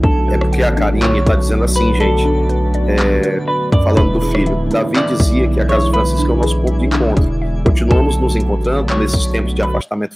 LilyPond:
<<
  \new Staff \with { instrumentName = "Clean electric guitar" } { \time 4/4 \key b \dorian \tempo 4 = 122 a'2 cis''4. b'8 | a'2. b'8 d''8 | b'2 d''4. cis''8 | b'2. r4 |
a'2 cis''4. b'8 | }
  \new Staff \with { instrumentName = "Synth texture" } { \time 4/4 \key b \dorian <d' b' a''>1~ | <d' b' a''>1 | <e' d'' gis''>1~ | <e' d'' gis''>1 |
<d' a' b''>1 | }
  \new Staff \with { instrumentName = "Synth pluck" } { \time 4/4 \key b \dorian d'8 b'8 fis''8 d'4 a'4 b'8 | d''8 d'8 b'8 d''8 d'8 b'8 d''4 | d'8 gis'8 e''8 d'4 e''4 gis'8 | e''8 d'8 gis'8 e''8 d'8 gis'8 e''4 |
r1 | }
  \new Staff \with { instrumentName = "Analog synth pad" } { \time 4/4 \key b \dorian <d fis a b fis'>1~ | <d fis a b fis'>1 | <d e gis b e'>1~ | <d e gis b e'>1 |
<d fis a b fis'>1 | }
  \new Staff \with { instrumentName = "808-style bass" } { \clef bass \time 4/4 \key b \dorian b,,4~ b,,16 a,,8~ a,,32 b,,8~ b,,32 b,,4.~ | b,,2~ b,,8 r4 fis,8 | e,,4 d,,8 r4 b,,4.~ | b,,2~ b,,8 e,,4 b,,8 |
b,,4~ b,,16 a,,8~ a,,32 b,,8~ b,,32 b,,4. | }
  \new DrumStaff \with { instrumentName = "Drums" } \drummode { \time 4/4 <hh bd>8. ss16 hh8 hh8 <hc hh>8 <hh bd>8 r8 hh8 | hh4 hh8 hh8 <hc hh>8 hh8 r8 <hh bd>8 | <hh bd>8. ss16 hh8 hh8 <hc hh>8 <hh bd>8 r8 hh8 | hh4 hh8 hh8 <hc hh>8 <hh bd>8 r8 <hh bd>8 |
<hh bd>4 hh8 hh8 <hc hh>8 <hh bd>8 r8 hh8 | }
>>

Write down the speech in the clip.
é porque a Karine está dizendo assim, gente, é, falando do filho. O Davi dizia que a casa de Francisco é o nosso ponto de encontro. Continuamos nos encontrando nesses tempos de afastamento